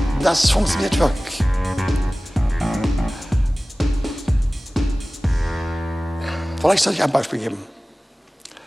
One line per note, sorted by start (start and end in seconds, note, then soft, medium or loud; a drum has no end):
0.00 0.16 D2 medium
0.00 0.19 D4 medium
0.00 0.19 B4 medium
0.00 0.19 F#5 medium
0.10 closed hi-hat medium
0.10 shaker soft
0.20 1.39 E4 medium
0.20 1.39 D5 medium
0.20 1.39 G5 medium
0.20 snare medium
0.20 open hi-hat loud
0.34 closed hi-hat soft
0.34 shaker medium
0.44 kick loud
0.44 closed hi-hat medium
0.44 shaker medium
0.57 muted slap bass stroke soft
0.57 closed hi-hat medium
0.57 shaker soft
0.68 0.79 E2 medium
0.68 open hi-hat loud
0.82 shaker medium
0.92 kick loud
0.92 snare loud
0.92 closed hi-hat medium
0.92 shaker medium
1.06 closed hi-hat medium
1.06 shaker soft
1.17 open hi-hat loud
1.30 closed hi-hat soft
1.30 shaker medium
1.40 1.73 F#2 loud
1.40 kick loud
1.40 closed hi-hat medium
1.40 shaker medium
1.54 closed hi-hat medium
1.54 shaker soft
1.65 open hi-hat loud
1.77 2.08 F#2 medium
1.77 closed hi-hat soft
1.77 shaker medium
1.88 kick loud
1.88 snare loud
1.88 closed hi-hat medium
1.88 shaker medium
2.02 closed hi-hat medium
2.02 shaker soft
2.12 open hi-hat medium
2.26 closed hi-hat soft
2.26 shaker medium
2.36 2.47 A1 medium
2.36 kick loud
2.36 closed hi-hat medium
2.36 shaker medium
2.50 2.58 E2 medium
2.50 closed hi-hat medium
2.50 shaker soft
2.60 2.75 A1 medium
2.60 open hi-hat loud
2.74 2.82 A2 loud
2.74 shaker medium
2.84 kick loud
2.84 snare loud
2.84 closed hi-hat medium
2.84 shaker medium
2.98 3.06 A1 medium
2.98 closed hi-hat medium
2.98 shaker soft
3.08 open hi-hat loud
3.22 closed hi-hat soft
3.22 shaker medium
3.32 kick loud
3.32 closed hi-hat medium
3.32 shaker medium
3.46 closed hi-hat medium
3.46 shaker soft
3.56 open hi-hat loud
3.70 closed hi-hat soft
3.70 shaker medium
3.80 kick loud
3.80 snare loud
3.80 closed hi-hat medium
3.80 shaker medium
3.94 closed hi-hat medium
3.94 shaker soft
4.04 snare medium
4.04 open hi-hat loud
4.18 closed hi-hat soft
4.18 shaker medium
4.28 kick loud
4.28 closed hi-hat medium
4.28 shaker medium
4.42 closed hi-hat medium
4.42 shaker soft
4.52 open hi-hat loud
4.66 closed hi-hat soft
4.66 shaker medium
4.76 kick loud
4.76 snare loud
4.76 closed hi-hat medium
4.76 shaker medium
4.90 closed hi-hat medium
4.90 shaker soft
5.00 open hi-hat loud
5.14 closed hi-hat soft
5.14 shaker medium
5.24 6.64 E2 loud
5.24 kick loud
5.24 crash medium